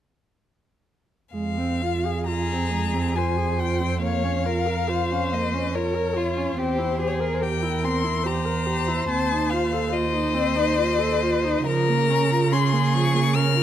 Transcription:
1.34 F2 G#3 F5
1.58 C4
1.82 F4
2.06 G#4
2.27 F4 G#4 A#5
2.52 C4
2.73 G#3
2.94 C4
3.15 F4 C5 G#5
3.38 G#4
3.59 F4 G5
3.81 C4
4.02 A#3 C#5 F5
4.24 C#4
4.46 F4 A#4
4.67 A#4
4.89 F4 C5
5.12 C#4
5.33 A#3 D#5
5.54 C#4
5.75 F4 A#4 C#5
5.95 A#4
6.15 F4
6.37 C#4
6.57 E2 C4 G4 C5
6.78 E4
6.99 G4 G#4
7.07 C#5
7.15 C5
7.20 A#4
7.25 A#4
7.34 C5
7.40 G4 A#4 G5
7.63 E4
7.84 C4 C6
8.04 E4
8.23 G4 C5 A#5
8.45 A#4
8.66 G4
8.88 E4
9.09 D#2 C4 A5
9.32 D#4
9.50 F4 F5
9.73 A4
9.92 F4 C5 D#5
10.13 D#4
10.34 C4
10.56 D#4
10.77 F4
10.99 A4
11.22 F4
11.45 D#4
11.67 C#3 F3 A#4 A#5
11.89 A#3
12.10 C#4
12.31 F4
12.52 C#4 G#4 C6
12.73 A#3
12.94 F3 C#6
13.15 A#3
13.34 C#4 A#4 F6
13.55 F4

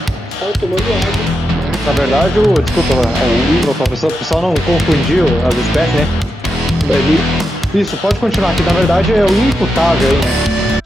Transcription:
0.08 kick
0.31 china
0.55 kick
0.78 F#1 F#2, kick, china
1.02 E1 E2, kick
1.14 kick
1.26 E1 E2, china
1.49 E1 E2
1.72 A1 A2, snare, china
1.97 B1 B2, kick
2.20 E1 E2, china
2.45 high tom
2.56 floor tom
2.67 E1 E2, kick, crash, china
2.92 E1 E2, kick
3.03 kick
3.14 F#1 F#2, china
3.38 E1 E2
3.62 snare, china
3.86 kick
4.09 china
4.33 kick
4.56 F#1 F#2, kick, china
4.80 E1 E2, kick
4.92 kick
5.03 E1 E2, china
5.27 E1 E2
5.50 A1 A2, snare, china
5.74 B1 B2, kick
5.97 E1 E2, china
6.22 kick
6.45 E1 E2, kick, crash, china
6.69 E1 E2, kick
6.81 kick
6.93 F#1 F#2, china
7.16 E1 E2
7.40 snare, china
7.63 kick
7.87 china
8.11 kick
8.34 F#1 F#2, kick, china
8.58 E1 E2, kick
8.70 kick
8.81 E1 E2, china
9.04 E1 E2
9.28 B1 B2, snare, china
9.52 kick
9.75 B1 B2, china
9.99 F#1 F#2, snare
10.11 floor tom
10.22 D1 D2 A2 D3 F#4 D5, kick, crash, china
10.46 D1 D2 A2, kick
10.58 D2 A2 F#4 D5
10.69 D1 D2 A2, china

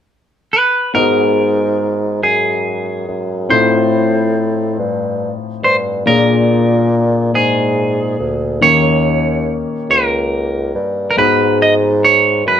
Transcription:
0.53 B4
0.94 G#2 B3 D#4 F#4 G#4 A#4 D#5
2.23 F#2 G#4
3.08 F#2
3.49 A2 C4 D#4 F4 A4 C5 D#5
4.79 G2
5.63 G2 C5
6.06 A#2 A#3 D4 F4 G#4 A#4 C#5
6.14 D5
7.34 G#2 G#4
8.19 D2
8.61 D#2 D#3 A#3 C#4 D#4 G4 C#5
9.89 C#2 A#4
10.75 G2
11.11 A#4
11.16 G#2 G#3 B3 D#4 F#4 B4
11.62 D#5
12.05 C#5
12.46 F#2 B4

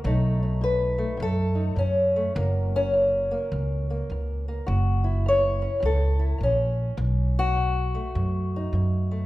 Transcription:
0.04 B1 B2 F#3 A3 D#4 A4
0.43 D#4
0.61 B2 B4
0.98 A3
1.17 F#2 B2
1.22 A4
1.55 D#4
1.76 F#2 B2 C#4
2.16 A3
2.35 F#1 F#2 F#3 A#3
2.76 C#4
2.94 F#2
3.31 A#3
3.52 C#2 F#2
3.90 A#3
4.10 C#2 F#2
4.48 A#3
4.67 F#1 F#2 F#4
5.04 E4
5.26 F#2 C#5
5.62 C#4
5.80 C#2 F#2
5.85 A4
6.19 E4
6.38 A#1 F#2
6.43 C#4
6.97 B1 B2
7.39 F#4
7.56 B2
7.95 A3
8.15 F#2 B2
8.56 D#4
8.73 F#2 B2
9.11 A3

